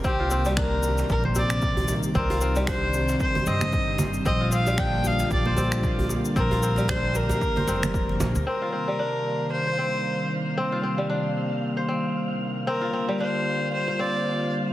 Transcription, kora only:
X:1
M:4/4
L:1/16
Q:"Swing 16ths" 1/4=114
K:Cm
V:1 name="Kora"
C F C G, D z4 c C z4 z | C F C G, D z4 c C z4 z | C F C G, D z4 c C z4 z | C F C G, D z4 c C z4 z |
C F C G, D z4 c C z4 z | C F C G, D z4 c C z4 z | C F C G, D z4 c C z4 z |]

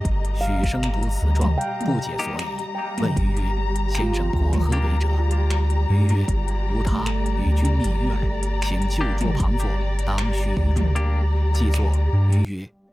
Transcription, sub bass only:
X:1
M:4/4
L:1/8
Q:1/4=77
K:Gm
V:1 name="Sub bass" clef=bass
G,,,3 D,, z4 | G,,,3 D,,4 G,, | G,,,3 D,, G,,,4 | G,,,3 D,,4 G,, |]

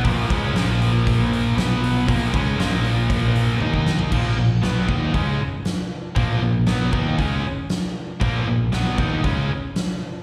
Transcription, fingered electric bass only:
X:1
M:4/4
L:1/8
Q:1/4=118
K:Bbm
V:1 name="Fingered electric bass" clef=bass
B,,, D,, B,,,4 =B,,,2 | B,,, D,, B,,,4 E,,2 | B,,, B,,, _C,, E,, D,, z3 | B,,, B,,, _C,, E,, D,, z3 |
B,,, B,,, _C,, E,, D,, z3 |]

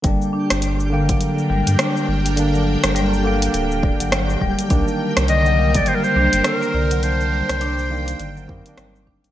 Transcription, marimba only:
X:1
M:4/4
L:1/16
Q:"Swing 16ths" 1/4=103
K:Gm
V:1 name="Marimba" clef=bass
G, z D z3 D, ^F,3 G, z D z3 | D, ^F,3 G, z D z3 D, F,3 G, z | D z3 D, ^F,3 G, z D z3 D, F,- | ^F,2 G, z D z3 D, F,3 G, z D z |]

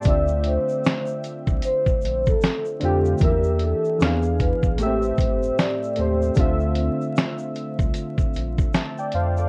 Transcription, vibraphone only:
X:1
M:4/4
L:1/16
Q:"Swing 16ths" 1/4=76
K:Dm
V:1 name="Vibraphone"
d2 c3 z3 c3 A2 z3 | B2 A2 z2 =B z3 c2 d2 z2 | z16 |]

